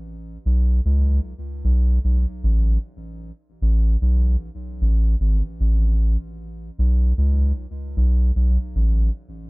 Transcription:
X:1
M:4/4
L:1/16
Q:"Swing 16ths" 1/4=76
K:A
V:1 name="Sub bass" clef=bass
z2 B,,,2 C,,2 z2 B,,,2 B,,, z A,,,2 z2 | z2 A,,,2 B,,,2 z2 A,,,2 G,,, z A,,,3 z | z2 B,,,2 C,,2 z2 B,,,2 B,,, z A,,,2 z2 |]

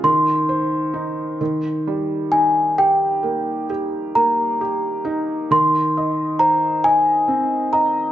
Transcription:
X:1
M:6/8
L:1/8
Q:3/8=44
K:Ab
V:1 name="Celesta"
c'4 z a | g2 z b3 | c'2 b a2 b |]
V:2 name="Felt piano"
E, c E E, G, E | G B, G B, G E | E, e c e C e |]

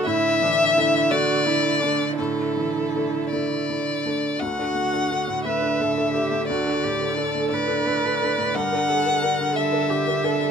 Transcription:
X:1
M:6/8
L:1/16
Q:3/8=58
K:D
V:1 name="Violin"
e6 d6 | A6 d6 | f6 e6 | d6 d6 |
f6 e6 |]
V:2 name="Viola"
E2 D2 E2 F2 E2 D2 | E8- E z3 | F6 B2 A2 G2 | F2 G2 A2 B6 |
_B2 A2 B2 A2 G2 A2 |]
V:3 name="Felt piano"
A,,2 E,2 [A,DA]2 [A,DA]2 A,2 [A,DA]2 | A,,2 E,2 [A,DA]2 [A,DA]2 A,2 [A,DA]2 | D,, [DA] A, [DA] [DA] A,, A, [DA] A,, [DA] [DA] A, | D,, [DA] A,, [DA] [DA] A, A,, [DA] A, [DA] [DA] A,, |
G,, [D_B] G, [DB] [DB] D, G, [DB] D, [DB] [DB] G, |]
V:4 name="Cello" clef=bass
D,12- | D,8- D,2 z2 | D,12- | D,12 |
D,12 |]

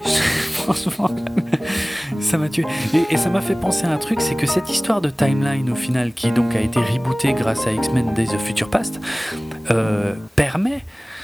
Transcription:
X:1
M:4/4
L:1/8
Q:"Swing" 1/4=117
K:Ab
V:1 name="Upright piano"
[Geg]6 z2 | z2 [cac'] [Aa] [Gg] [Ff] [Gg] [Aa] | [Bgb] [ebe']6 z | z2 [=db=d'] [Bb] [Aea] [cc'] [Bgb] [Gg] |
[cac']6 z2 |]
V:2 name="Upright piano" clef=bass
E,,2 [G,B,E]2 B,,2 [G,B,E]2 | A,,2 [A,CE]2 B,,2 [A,B,=D]2 | E,,2 [G,B,D]2 A,,2 [A,C]2 | B,,2 [F,A,B,]2 [E,,E,A,C]2 [E,,E,G,D]2 |
A,,2 [E,A,C]2 E,,2 [=A,,,=A,,]2 |]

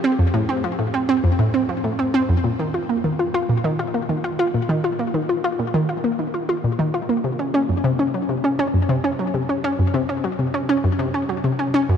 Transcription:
X:1
M:4/4
L:1/16
Q:1/4=100
K:Fmix
V:1 name="Synth arpeggio sound" clef=bass
C F,, A,, C F, A,, C C F,, A,, C F, A,, C C F,, | [K:Bbm] B,, E, F B, E, F F B,, E, F B, E, F F B,, E, | F B, E, F F B,, E, F B, E, F F B,, E, F B, | C, D D G,, C, D G, C, D D G,, C, D G, C, D |
D G,, C, D G, C, D D G,, C, D G, C, D D G,, |]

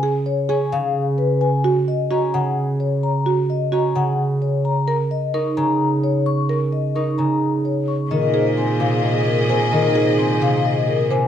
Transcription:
X:1
M:7/8
L:1/8
Q:1/4=130
K:Bbphr
V:1 name="Vibraphone"
z d a f z c a | z e b g z d b | z e b g z d b | z e d' b z d d' |
z e d' b z d d' | [K:Fphr] e c a f e B a | e c a f e B a |]
V:2 name="String section"
z6 z | z6 z | z6 z | z6 z |
z6 z | [K:Fphr] [Ae]6- [Ae]- | [Ae]6 z |]
V:3 name="Alto flute"
z6 z | z6 z | z6 z | z6 z |
z6 z | [K:Fphr] A6- A- | A6 z |]
V:4 name="Marimba"
A z A z4 | G z G z4 | G z G z4 | B z B z4 |
B z B z4 | [K:Fphr] z A z A z2 c | z A z A z2 c |]
V:5 name="Harp" clef=bass
[D,D]2 D D,4 | z2 D D,4- | D,2 D D,4 | z2 E D,4- |
D,2 E D,4 | [K:Fphr] E,2 C C,3 C, | E,2 C C,3 C, |]
V:6 name="Cello" clef=bass
z6 z | z6 z | z6 z | z6 z |
z6 z | [K:Fphr] B,,6- B,,- | B,,6- B,, |]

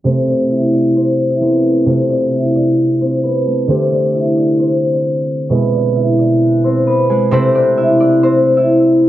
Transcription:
X:1
M:4/4
L:1/16
Q:1/4=132
K:Am
V:1 name="Harp"
[Cc]2 [Dd]2 [Ee]2 [Dd]2 [Cc]3 [Ee]4- [Ee] | [Cc]2 [Dd]2 [Ee]2 [Dd]4 [Cc]2 [B,B]2 [A,A]2 | [Cc]2 [Dd]2 [Ee]2 [Dd]2 [Cc]3 [Dd]4- [Dd] | [B,B]2 [Dd]2 [Ee]2 [Dd]4 [Cc]2 [B,B]2 [^G,^G]2 |
[Cc]2 [Dd]2 [Ee]2 [Dd]2 [Cc]3 [Ee]4- [Ee] |]
V:2 name="Harp"
[C,A,C]12 [A,B,C]4 | [C,A,F]16 | [D,A,G]16 | [B,,^G,E]16 |
[C,A,CE]16 |]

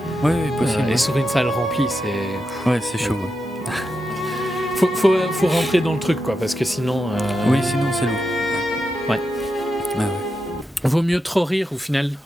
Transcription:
X:1
M:4/4
L:1/16
Q:1/4=68
K:Elyd
V:1 name="Cello"
G4 c4 B8 | F8 G2 z6 | [K:C#mix] E4 A4 G8 |]
V:2 name="Grand piano"
[E,,,E,,] B,, G, B, D G D B, D B, D G D B, B,, G, | [D,,,D,,] D, =A, B, F B, A, D, E,, B,, G, B, E B, G, B,, | [K:C#mix] [G,,,G,,] G, E, B, C E C B, C B, C E C B, G, E, |]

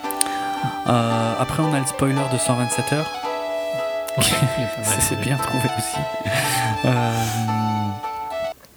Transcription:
X:1
M:2/4
L:1/16
Q:1/4=112
K:G
V:1 name="Violin"
g6 d2- | d6 c d | e2 ^g4- g f | e6 e f |
e4 a4 | a2 f2 e2 e f | g2 a2 g2 f2- | f4 z2 e f |]
V:2 name="Cavaquinho"
[DGBd]4 [DGBd]4 | [DGBd]4 [DGBd]4 | [D^GBe]4 [DGBe]2 [GBe]2 | [D^GBe]4 [DGBe]4 |
[EAce]4 [EAce]4 | [EAce]4 [EAce]4 | [DAdg]4 [DAdg]4 | [DAdf]4 [DAdf]2 [Adf]2 |]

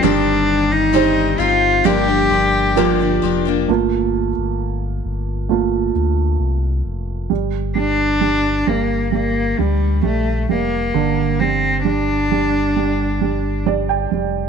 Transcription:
X:1
M:4/4
L:1/16
Q:1/4=66
K:Gm
V:1 name="Cello"
D3 E3 F2 G6 z2 | z16 | z2 D4 B,2 B,2 G,2 A,2 B,2- | B,2 C2 D8 z4 |]
V:2 name="Steel-string acoustic guitar"
[G,,E,G,CG]4 [G,,E,G,CEG]2 [G,CEG]2 [G,,D,F,B,DG] [F,B,DG] [F,B,DG]2 [G,,D,F,B,DG] [F,B,DG] [F,B,DG] [F,B,DG] | z16 | z16 | z16 |]
V:3 name="Upright piano"
z16 | z16 | z16 | z12 d g3 |]
V:4 name="Upright piano" clef=bass
G,4 [EGc]4 G,4 [FGB]4 | [A,B,F]2 z6 [A,B,F]2 z6 | G,2 G,2 G,2 G,2 G,2 G,2 G,2 G,2 | D,2 G,2 G,2 G,2 G,2 G,2 G,2 G,2 |]
V:5 name="Sub bass" clef=bass
G,,,6 G,,,2 G,,,2 G,,,4 F,,,2 | G,,,3 G,,,3 G,,,4 D,,2 C,,2 F,,,2 | G,,,6 G,,,4 D,,2 B,,,2 F,,,2 | G,,,12- G,,,2 F,,,2 |]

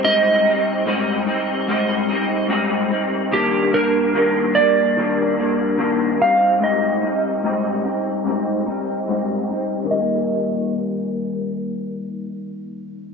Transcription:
X:1
M:4/4
L:1/8
Q:1/4=73
K:Eb
V:1 name="Electric slide guitar"
e6 z2 | G B2 d4 f | e6- e z | e8 |]
V:2 name="Clean electric guitar"
[A,,G,CE] [G,CE] [A,,G,CE] [G,CE] [A,,G,CE] [G,CE] [A,,G,CE] [G,CE] | [E,G,B,D] [G,B,D] [E,G,B,D] [G,B,D] [E,G,B,D] [G,B,D] [E,G,B,D] [G,CE] | [A,,G,CE] [G,CE] [A,,G,CE] [G,CE] [A,,G,CE] [G,CE] [A,,G,CE] [G,CE] | [E,G,B,]8 |]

